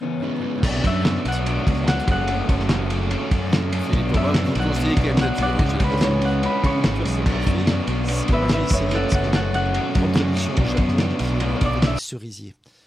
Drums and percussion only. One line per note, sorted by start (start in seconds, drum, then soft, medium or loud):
0.63 kick loud
0.63 crash loud
0.84 kick medium
0.84 ride medium
1.05 snare loud
1.05 ride loud
1.15 snare soft
1.25 ride medium
1.46 ride medium
1.67 kick medium
1.67 ride medium
1.88 snare loud
1.88 ride loud
2.08 kick loud
2.08 ride medium
2.28 ride medium
2.49 kick medium
2.49 ride medium
2.60 snare soft
2.69 snare loud
2.69 ride medium
2.90 ride medium
3.11 ride medium
3.31 kick medium
3.31 ride medium
3.53 snare loud
3.53 ride loud
3.73 ride medium
3.93 kick loud
3.93 ride loud
4.14 kick medium
4.14 ride medium
4.34 snare loud
4.34 ride loud
4.46 snare soft
4.55 ride medium
4.76 ride loud
4.97 kick medium
4.97 ride medium
5.17 snare loud
5.17 ride loud
5.38 ride medium
5.59 kick loud
5.59 ride medium
5.80 kick medium
5.80 ride medium
5.91 snare soft
6.01 snare loud
6.01 ride loud
6.21 ride medium
6.43 ride medium
6.64 kick medium
6.64 ride medium
6.84 snare loud
6.84 ride medium
7.05 ride medium
7.26 kick loud
7.26 crash medium
7.47 kick medium
7.47 ride medium
7.58 snare soft
7.67 snare loud
7.67 ride loud
7.87 ride medium
8.08 ride medium
8.28 kick medium
8.28 ride medium
8.49 snare loud
8.49 ride loud
8.70 kick loud
8.70 ride medium
8.91 ride loud
9.12 kick medium
9.12 ride medium
9.23 snare soft
9.33 snare loud
9.33 ride medium
9.54 ride medium
9.74 ride medium
9.95 kick medium
9.95 ride medium
10.15 snare loud
10.15 ride medium
10.37 ride medium
10.57 kick loud
10.57 ride medium
10.77 kick medium
10.77 ride medium
10.88 snare soft
10.98 snare loud
10.98 ride medium
11.09 snare soft
11.19 ride medium
11.40 ride medium
11.61 kick medium
11.61 ride medium
11.82 snare loud
11.82 ride loud